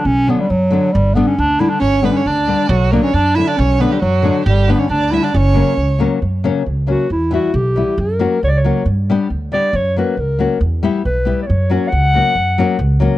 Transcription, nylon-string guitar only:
\new Staff \with { instrumentName = "Nylon-string guitar" } { \time 2/4 \tempo 4 = 136 r8 <d fis b d'>8 r8 <d fis b d'>8 | r8 <d g b d'>8 r8 <d g b d'>8 | r8 <d g b d'>8 r8 <d g b d'>8 | r8 <d fis b d'>8 r8 <d fis b d'>8 |
r8 <d fis b d'>8 r8 <d fis b d'>8 | r8 <d g b d'>8 r8 <d g b d'>8 | r8 <cis fis ais cis'>8 r8 <cis fis ais cis'>8 | r8 <cis fis ais cis'>8 r8 <cis fis ais cis'>8 |
r8 <e g b e'>8 r8 <e g b e'>8 | r8 <fis ais cis' fis'>8 r8 <fis ais cis' fis'>8 | r8 <g b d' g'>8 r8 <g b d' g'>8 | r8 <fis ais cis' fis'>8 r8 <fis ais cis' fis'>8 |
r8 <g b e' g'>8 r8 <g b e' g'>8 | r8 <fis ais cis' fis'>8 r8 <fis ais cis' fis'>8 | r8 <fis ais cis' fis'>8 r8 <fis ais cis' fis'>8 | }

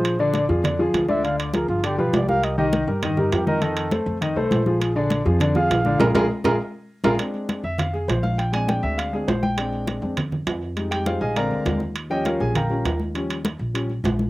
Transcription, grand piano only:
<<
  \new Staff \with { instrumentName = "Grand piano" } { \time 4/4 \key bes \mixolydian \tempo 4 = 202 <f f' aes'>8 <d d' d''>4 <f f' aes'>8 <d d' d''>8 <f f' aes'>4 <d d' d''>8 | <d d' d''>4 <f f' aes'>4 <d d' d''>8 <f f' g'>4 <g g' bes'>8~ | <g g' bes'>8 <ees ees' ees''>4 <g g' bes'>8 <ees ees' ees''>8 <g g' bes'>4 <ees ees' ees''>8 | <ees ees' ees''>4 <a a' c''>4 <ees ees' ees''>8 <a a' c''>4 <f f' aes'>8~ |
<f f' aes'>8 <d d' d''>4 <f f' aes'>8 <d d' d''>8 <f f' aes'>4 <d d' d''>8 | <f' aes' bes'>8 <f' aes' bes'>8 r8 <f' aes' bes'>8 r4. <f' aes' bes'>8 | r4. e''8 f''8 aes'8 c''8 f''8 | g''8 aes''8 g''8 e''8 f''8 aes'8 c''8 g''8~ |
g''4 r2. | r8 <g' g''>8 <f' aes' c'' f''>8 <aes' ees'' f'' aes''>8 <bes' d'' f'' bes''>4. r8 | r8 <g' des'' ees'' g''>8 <f' bes' des'' f''>8 <aes' aes''>8 <bes' f'' g'' bes''>4. r8 | r1 | }
  \new Staff \with { instrumentName = "Grand piano" } { \clef bass \time 4/4 \key bes \mixolydian r1 | r1 | r1 | r1 |
r1 | r1 | <aes c' d'>4. r2 r8 | r8 <aes c' d'>2 <aes c' d'>8 r4 |
<aes c' d'>4. <aes c' d'>8 r2 | <g aes ees'>2 <d aes c'>4. r8 | r8 <f g des'>4. r8 <f g des'>8 r4 | <f g des'>8 r4. <f g des'>8 r4. | }
>>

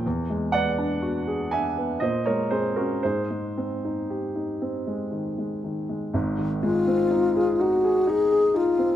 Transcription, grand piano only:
\new Staff \with { instrumentName = "Grand piano" } { \time 3/4 \key aes \mixolydian \tempo 4 = 61 << { r8 <d'' fis''>4 <e'' gis''>8 <c'' ees''>16 <bes' des''>16 <aes' c''>16 <ges' bes'>16 | <aes' c''>2 r4 | r2. | } \\ { e,16 gis16 b16 d'16 fis'16 gis'16 d'16 b16 bes,16 aes16 c'16 des'16 | aes,16 aes16 c'16 ees'16 g'16 ees'16 c'16 aes16 ees16 aes16 ees16 aes16 | <aes,, aes,>16 ees16 aes16 c'16 ees'16 aes'16 ees'16 aes'16 ees'16 aes'16 ees'16 c'16 | } >> }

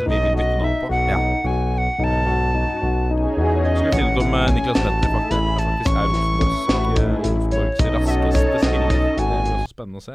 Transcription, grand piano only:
\new Staff \with { instrumentName = "Grand piano" } { \time 7/8 \key b \mixolydian \tempo 4 = 109 dis'8 fis'8 dis'8 fis'8 dis'8 fis'4 | dis'8 fis'8 dis'8 fis'8 dis'8 fis'4 | cis'8 e'8 cis'8 fis'8 dis'8 e'4 | cis'8 e'8 cis'8 fis'8 dis'8 e'4 |
dis'8 fis'8 dis'8 fis'8 dis'8 fis'4 | }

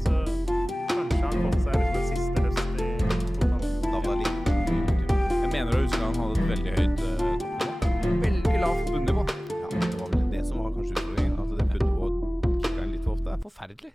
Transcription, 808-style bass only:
\new Staff \with { instrumentName = "808-style bass" } { \clef bass \time 4/4 \key d \dorian \tempo 4 = 143 f,,4. r4 f,,4 f,,8 | f,,4. f,,4. f,,4 | e,,2~ e,,8 d,,4 e,,8 | e,,4. e,,4. e,,4 |
d,,4. r4 d,,4 d,,8 | d,,4. d,,8 r2 | e,,2~ e,,8 d,,4 e,,8 | e,,4. e,,4. e,,4 | }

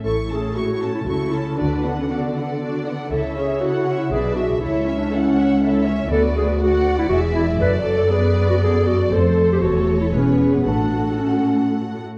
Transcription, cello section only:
\new Staff \with { instrumentName = "Cello section" } { \clef bass \time 3/4 \key a \major \tempo 4 = 119 a,2 cis4 | d2. | cis2 b,4 | cis,2. |
d,2 e,4 | fis,2. | f,4 e,4 e,4 | a,2~ a,8 r8 | }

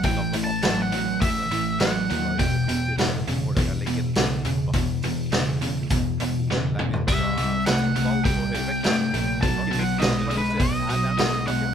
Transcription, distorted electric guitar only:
\new Staff \with { instrumentName = "Distorted electric guitar" } { \clef bass \time 4/4 \key e \minor \tempo 4 = 102 <a, e>8 <a, e>8 <a, fis>8 <a, fis>8 <a, e>8 <a, e>8 <a, fis>8 <a, fis>8 | <e, b,>8 <e, b,>8 <e, cis>8 <e, cis>8 <e, b,>8 <e, b,>8 <e, cis>8 <e, cis>8 | <e, b,>8 <e, b,>8 <e, cis>8 <e, cis>8 <e, b,>8 <e, b,>8 <e, cis>8 <e, cis>8 | <c g>8 <c g>8 <c a>8 <c a>8 <c g>8 <c g>8 <c a>8 <c a>8 |
<b, fis>8 <b, fis>8 <b, gis>8 <b, gis>8 <b, fis>8 <b, fis>8 <b, gis>8 <b, gis>8 | }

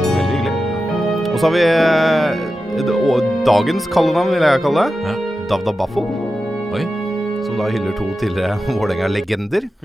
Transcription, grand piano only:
\new Staff \with { instrumentName = "Grand piano" } { \time 3/4 \key bes \minor \tempo 4 = 56 bes,4 f4 <aes des' f'>4~ | <aes des' f'>2. | <bes, aes bes des' f' des''>2. | }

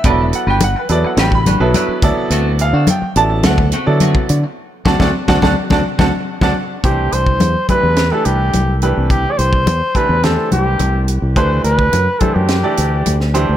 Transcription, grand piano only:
\new Staff \with { instrumentName = "Grand piano" } { \time 4/4 \key c \lydian \tempo 4 = 106 << { r16 e''16 fis''16 g''16 fis''16 b'16 d''16 fis''16 g''16 b''16 r4. | r8 f''8 g''8 a''8 fis''4. r8 | r8 <c' d' fis' d'' fis'' a''>16 <c' d' fis' d'' fis'' a''>16 r16 <c' d' fis' d'' fis'' a''>16 <c' d' fis' d'' fis'' a''>16 r16 <c' d' fis' d'' fis'' a''>16 r16 <c' d' fis' d'' fis'' a''>16 r8 <c' d' fis' d'' fis'' a''>16 r8 | r1 |
r1 | r1 | } \\ { <fis b e' a' d''>4 r8 <fis b e' a' b'>8. r8 <fis b e' a' b'>8. <fis b e' a' d''>8~ | <fis b e' a' d''>4 r8 <fis b e' a' d''>8. r8 <fis b e' a' d''>8. r8 | r1 | <e a d' g' c''>4 r8 <e a d' g' b'>8 r16 <e a d' g' b'>8. r8 <e a d' g' b'>8~ |
<e a d' g' b'>4 r8 <e a d' g' c''>16 r16 <e a d' g' c''>4. r8 | <e a d' g' b'>4 r8 <e a d' g' c''>8 r16 <e a d' g' d''>8. r8 <e a d' g' c''>8 | } >> }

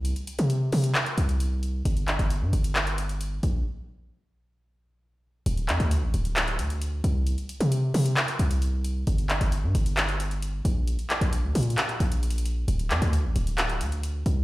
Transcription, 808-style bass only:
\new Staff \with { instrumentName = "808-style bass" } { \clef bass \time 4/4 \key g \dorian \tempo 4 = 133 c,16 r8 c8. c8 r8 c,4. | g,,8. g,,8 g,16 g,,2 bes,,8 | r1 | d,,8 f,16 d,8 a,,16 d,,4 d,4 c,8~ |
c,16 r8 c8. c8 r8 c,4. | g,,8. g,,8 g,16 g,,2 bes,,8~ | bes,,16 r8 bes,,8 d,16 bes,8 r8 bes,,4. | d,,8 f,16 d,8 a,,16 d,,4 d,4 c,8 | }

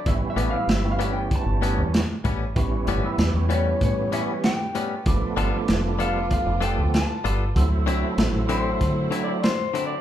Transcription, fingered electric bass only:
\new Staff \with { instrumentName = "Fingered electric bass" } { \clef bass \time 4/4 \key a \dorian \tempo 4 = 96 a,,16 r16 a,,16 r16 g,,4~ g,,16 g,,8 e,8 r16 a,,8 | a,,8 g,,16 r16 e,16 e,8. a,8 r4. | g,,16 r16 g,,16 r16 f,,4~ f,,16 f,,8 d,8 r16 g,,8 | d,8 c,16 r16 a,,16 a,,8. d8 r4. | }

